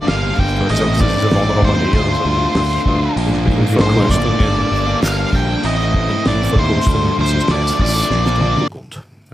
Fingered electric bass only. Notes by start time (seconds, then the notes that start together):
0.09 G1
0.39 G1
0.70 A1
1.32 A1
1.63 D#2
1.94 D2
2.25 D2
2.55 D2
2.86 D2
3.16 A#1
3.79 A#1
4.10 G1
4.40 G1
4.71 G1
5.02 G1
5.33 A#1
5.64 A1
6.26 A1
6.56 D#2
6.87 D2
7.18 D2
7.49 D2
7.80 A1
8.10 A#1